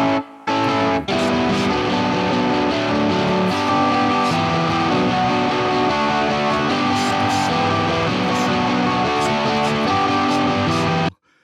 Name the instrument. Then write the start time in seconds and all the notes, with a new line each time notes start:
overdriven electric guitar
Already playing: C#4 E4 A4
0.48 C#4 E4 A4
0.68 C#4 E4 A4
1.09 G3 B3 E4
1.30 B3 E4
1.49 G3 B3 E4
1.69 F#3 B3 D4
1.90 F#3 B3 D4
2.10 F#3 B3 D4
2.29 F#3 B3 D4
2.50 B3 D4
2.70 F#3 A3 D4
2.90 A3 D4
3.10 F#3 A3 D4
3.30 A3 D4
3.50 B3 D4 G4
3.69 B3 D4 G4
3.91 B3 D4 G4
4.11 D4 G4
4.31 E3 B3 E4 G4
4.50 B3 E4 G4
4.68 E3 B3 E4 G4
4.90 F#3 B3 D4 F#4
5.10 F#3 B3 D4 F#4
5.29 F#3 B3 D4 F#4
5.48 F#3 B3 D4 F#4
5.68 B3 D4 F#4
5.89 A3 D4 F#4
6.10 D4 F#4
6.29 A3 D4 F#4
6.51 D4 F#4
6.69 B3 D4 G4
6.90 B3 D4 G4
7.09 B3 D4 G4
7.30 D4 G4
7.49 E3 B3 E4 G4
7.69 B3 E4 G4
7.88 E3 B3 E4 G4
8.07 F#3 B3 D4 F#4
8.28 F#3 B3 D4 F#4
8.47 F#3 B3 D4 F#4
8.67 F#3 B3 D4 F#4
8.86 B3 D4 F#4
9.05 A3 D4 F#4
9.26 D4 F#4
9.45 A3 D4 F#4
9.67 D4 F#4
9.86 B3 D4 G4
10.07 B3 D4 G4
10.27 B3 D4 G4
10.47 D4 G4
10.67 E3 B3 E4 G4
10.87 B3 E4 G4
11.06 E3